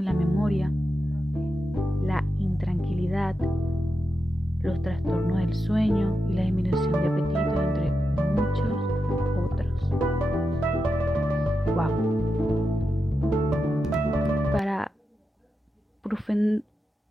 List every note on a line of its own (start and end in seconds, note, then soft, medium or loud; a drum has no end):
0.09 1.73 D2 medium
0.09 1.31 A3 medium
0.09 1.32 D4 medium
0.09 1.33 F#4 medium
1.34 1.75 A3 soft
1.34 1.75 D4 soft
1.34 1.76 E4 soft
1.74 3.38 G1 medium
1.74 2.76 B3 medium
1.74 2.77 D4 medium
1.74 2.78 G4 medium
2.78 3.38 B3 soft
2.78 3.41 D4 soft
2.78 3.42 G4 soft
3.39 5.03 E1 medium
3.39 4.62 B3 medium
3.39 4.63 E4 medium
3.39 4.64 G4 medium
4.64 5.06 B3 soft
4.64 5.05 E4 soft
4.64 5.07 G4 soft
5.05 5.88 A1 medium
5.05 5.87 D4 medium
5.05 5.88 E4 medium
5.05 5.88 A4 medium
5.87 6.71 A1 medium
5.87 6.69 C#4 medium
5.87 6.70 E4 medium
5.87 6.71 A4 medium
6.72 7.01 D2 medium
6.72 6.91 D4 medium
6.72 6.91 F#4 medium
6.72 6.92 A4 medium
6.94 7.36 D5 medium
7.04 7.23 D3 medium
7.04 7.28 D4 medium
7.04 7.29 F#4 soft
7.04 7.29 A4 medium
7.24 7.52 D2 medium
7.35 7.56 E5 medium
7.45 7.94 D4 medium
7.45 7.94 F#4 medium
7.45 7.95 A4 medium
7.55 7.83 D2 medium
7.55 8.17 D5 medium
7.87 8.14 C#2 medium
8.17 8.35 D2 medium
8.17 8.36 D5 medium
8.37 8.66 G1 loud
8.37 8.56 B3 medium
8.37 8.56 D4 medium
8.37 8.56 G4 medium
8.37 8.57 B4 medium
8.58 8.65 B4 medium
8.67 8.88 G2 medium
8.67 8.93 B3 medium
8.67 8.94 D4 medium
8.67 8.94 G4 medium
8.67 8.72 B4 soft
8.73 8.80 B4 soft
8.82 8.88 B4 soft
8.89 9.17 G1 medium
8.89 8.95 B4 soft
8.96 9.03 B4 soft
9.04 9.10 B4 soft
9.09 9.58 B3 medium
9.09 9.59 D4 medium
9.09 9.59 G4 medium
9.09 9.17 B4 soft
9.18 9.48 G1 medium
9.18 9.25 B4 medium
9.26 9.33 B4 soft
9.51 9.79 E1 medium
9.81 10.00 F#1 medium
9.91 9.97 B3 medium
9.91 9.98 D4 medium
9.91 9.98 G4 medium
10.01 10.30 E1 medium
10.01 10.20 B3 medium
10.01 10.20 E4 medium
10.01 10.21 G4 medium
10.01 10.23 B4 medium
10.21 10.64 D5 medium
10.32 10.52 E2 medium
10.32 10.57 B3 medium
10.32 10.58 E4 medium
10.32 10.58 G4 medium
10.54 10.82 E1 medium
10.62 10.82 E5 medium
10.73 11.23 B3 medium
10.73 11.23 E4 medium
10.73 11.24 G4 medium
10.84 11.13 E1 medium
10.84 10.91 D5 medium
10.92 10.99 D5 medium
11.00 11.06 D5 medium
11.07 11.14 D5 medium
11.15 11.43 D2 medium
11.15 11.21 D5 medium
11.23 11.29 D5 medium
11.30 11.38 D5 medium
11.46 11.65 G1 medium
11.46 11.67 D5 medium
11.66 11.95 A1 loud
11.66 11.85 A3 medium
11.66 11.85 D4 medium
11.66 11.86 E4 medium
11.66 11.86 A4 medium
11.89 11.95 A4 medium
11.96 12.17 A2 medium
11.96 12.22 A3 medium
11.96 12.22 D4 medium
11.96 12.23 G4 medium
11.96 12.03 A4 soft
12.04 12.10 A4 medium
12.11 12.18 A4 soft
12.19 12.47 A1 medium
12.19 12.25 A4 soft
12.27 12.33 A4 soft
12.35 12.47 A3 medium
12.35 12.41 A4 soft
12.39 12.49 D4 medium
12.39 12.49 E4 medium
12.43 12.49 A4 soft
12.48 12.78 A1 medium
12.48 13.07 A3 medium
12.48 13.07 C#4 medium
12.48 13.08 E4 medium
12.48 12.55 A4 soft
12.56 12.63 A4 soft
12.81 13.08 F#1 medium
13.11 13.30 C#2 medium
13.21 13.28 A3 medium
13.21 13.28 C#4 medium
13.21 13.28 E4 medium
13.31 13.60 D2 medium
13.31 13.50 A3 medium
13.31 13.50 D4 medium
13.31 13.51 F#4 medium
13.31 13.41 A4 medium
13.52 13.95 D5 medium
13.52 low conga medium
13.62 13.82 D3 medium
13.62 13.87 A3 medium
13.62 13.88 D4 medium
13.62 13.88 F#4 medium
13.84 14.12 D2 medium
13.84 high conga medium
13.92 14.14 E5 medium
13.92 low conga medium
14.05 14.54 A3 medium
14.05 14.54 D4 medium
14.05 14.54 F#4 medium
14.13 14.43 D2 medium
14.13 14.20 D5 medium
14.21 14.28 D5 medium
14.25 14.36 D5 medium
14.25 high conga medium
14.37 14.43 D5 medium
14.45 14.59 C#2 medium
14.45 14.51 D5 medium
14.52 14.58 D5 medium